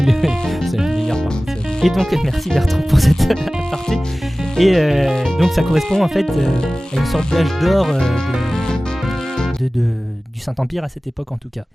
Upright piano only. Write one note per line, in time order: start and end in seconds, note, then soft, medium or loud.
0.43 0.68 C4 medium
0.43 0.68 F4 medium
0.43 0.68 A4 medium
1.12 1.37 C4 medium
1.12 1.37 F4 medium
1.12 1.37 A4 medium
1.81 2.05 C#4 medium
1.81 2.05 F4 medium
1.81 2.06 A#4 medium
2.49 2.74 C#4 medium
2.49 2.74 F4 medium
2.49 2.74 A#4 medium
3.19 3.43 C4 medium
3.19 3.43 F4 medium
3.19 3.43 A4 medium
3.87 4.11 C4 medium
3.87 4.12 F4 medium
3.87 4.12 A4 medium
4.56 4.80 C#4 medium
4.56 4.80 F4 medium
4.56 4.81 A#4 medium
5.25 5.49 C#4 medium
5.25 5.49 F4 medium
5.25 5.49 A#4 medium
5.59 5.70 C#4 medium
5.59 5.70 F4 medium
5.59 5.70 A#4 medium
6.28 6.39 C#4 medium
6.28 6.39 F4 medium
6.28 6.39 A#4 medium
6.46 6.56 C#4 medium
6.46 6.57 F4 medium
6.46 6.56 A#4 medium
6.63 6.74 C#4 medium
6.63 6.74 F4 medium
6.63 6.74 A#4 medium
7.31 7.55 C#4 medium
7.31 7.55 F4 medium
7.31 7.55 A#4 medium
7.99 8.24 C#4 medium
7.99 8.24 F4 medium
7.99 8.24 C5 medium
8.69 8.92 C4 medium
8.69 8.93 F4 medium
8.69 8.93 A4 medium
9.37 9.57 C4 medium
9.37 9.57 F4 medium
9.37 9.57 A4 medium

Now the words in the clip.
C'est la meilleure partie de sa vie. Et donc, merci Bertrand pour cette aparté. Et euh, donc, ça correspond en fait euh, à une sorte d'âge d'or euh, de, de- de, de- du Saint-Empire à cette époque en tout cas.